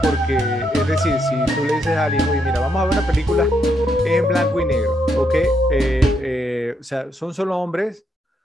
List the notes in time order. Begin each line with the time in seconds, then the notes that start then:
0.02 D#2 G5, kick, snare, hi-hat pedal, ride
0.39 G#2 F#5, kick, ride
0.61 G#2 E5
0.75 F#2 D#5, kick, snare, hi-hat pedal, ride
0.90 D#5
0.97 E5, ride
1.10 C#3, kick
1.46 A#2 A#5, kick, snare, hi-hat pedal, ride
1.69 ride
1.82 G#2, kick, ride
1.86 G#5
2.08 G#5
2.18 E2, kick, snare, hi-hat pedal, ride
2.45 G5
2.54 D#2, kick, ride
2.91 B1, kick, snare, hi-hat pedal, ride
3.14 kick, ride
3.27 C#2 G#4, kick, open hi-hat
3.52 A#4
3.63 snare, closed hi-hat
3.75 snare
3.87 B4, snare
3.99 G#2, kick, open hi-hat
4.24 C#5
4.35 snare, closed hi-hat
4.59 D2 C5
4.71 D#2, kick, open hi-hat
5.08 snare, closed hi-hat
5.30 open hi-hat
5.43 A#1, kick, open hi-hat
5.80 snare, closed hi-hat
6.02 G#1 G#4, kick, snare, crash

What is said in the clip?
Porque, es decir, si tú le dices a alguien, oye, mira, vamos a ver una película en blanco y negro, ¿ok? Eh, o sea, son solo hombres,